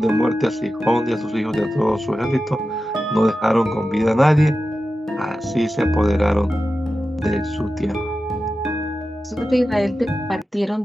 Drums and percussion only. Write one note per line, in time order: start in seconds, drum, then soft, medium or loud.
0.10 kendang high medium
0.27 kendang slap soft
0.45 kendang slap soft
0.80 kendang slap soft
0.80 kendang high medium
1.17 kendang high soft
1.35 kendang slap soft
1.54 kendang slap soft
1.54 kendang low medium
1.89 kendang slap soft
1.89 kendang low medium
2.24 kendang slap soft
2.24 kendang low medium
2.60 kendang slap soft
2.60 kendang high soft
2.78 kendang slap soft
2.95 kendang high medium
3.13 kendang slap soft
3.30 kendang slap soft
3.65 kendang slap soft
3.65 kendang high medium
3.65 kendang low medium
4.01 kendang high soft
4.01 kendang low medium
4.37 kendang slap soft
4.37 kendang low medium
4.55 kendang slap soft
4.72 kendang slap soft
5.08 kendang slap soft
5.08 kendang high medium
5.44 kendang slap soft
5.44 kendang high soft
5.44 kendang low soft
5.61 kendang slap soft
5.80 kendang high soft
5.98 kendang slap soft
6.16 kendang slap soft
6.52 kendang slap soft
6.52 kendang high medium
6.86 kendang high medium
7.04 kendang slap soft
7.22 kendang slap soft
7.22 kendang low medium
7.41 kendang slap soft
7.58 kendang slap soft
7.58 kendang low medium
7.95 kendang slap soft
7.95 kendang low medium
8.30 kendang slap soft
8.30 kendang high medium
8.30 kendang low soft
8.48 kendang slap soft
8.65 kendang high soft
8.83 kendang slap soft
9.01 kendang slap soft
9.37 kendang slap soft
9.37 kendang high medium
9.37 kendang low soft
9.72 kendang high soft
9.72 kendang low soft
9.90 kendang slap soft
10.08 kendang slap soft
10.08 kendang low medium
10.26 kendang slap soft